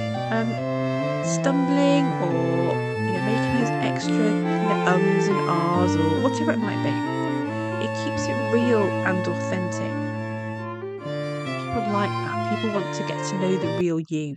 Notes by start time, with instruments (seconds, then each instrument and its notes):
Already playing: cello A2, violin D5 F5
0.15 cello B2, violin G5
0.36 violin F5
0.58 cello C3, violin C5 E5
1.02 cello D3
1.23 cello E3
1.44 cello F3, violin B4 G5
1.88 cello E3
2.10 cello D3
2.30 cello C3, violin A4 A5
2.74 cello B2
2.95 cello A2
3.16 cello C3, violin G4
3.59 cello D3, violin F4
3.81 cello C3
4.03 cello F3, viola D4, violin A4 F5
4.45 viola E4, violin G5
4.66 viola F4
4.88 cello E3, viola G4, violin A5
5.31 cello D3, viola F4, violin C6
5.53 viola E4
5.74 cello G2, viola D4, violin A#4 A#5
6.17 cello A2, viola C4
6.39 viola A#3
6.60 cello A#2, viola D4, violin G4 A#5
7.05 cello C3, viola E4, violin A4
7.27 viola D4
7.48 cello A2, viola E4, violin C#5 A5
7.71 viola F4
7.93 viola E4
8.16 viola D4
8.38 viola C#4
8.61 viola F4
8.82 viola E4
9.05 viola D4
9.26 viola C#4
9.71 viola E4
9.92 viola D4
10.15 viola E4
10.60 viola F4
10.82 viola G4
11.02 cello D3, viola F4, violin D5 D6
11.46 cello C3, violin E5
11.67 violin F5
11.88 cello A#2, violin G5 C6
12.32 cello A2, violin F5
12.52 violin E5
12.75 cello D3, violin D5 A#5
13.18 violin C5
13.40 violin A#4
13.62 cello A#2, viola G4, violin D5 A#5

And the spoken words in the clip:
um, stumbling or you know, making those extra, you know, ums and ahs or whatever it might be. It keeps it real and authentic. People like that. People want to get to know the real you.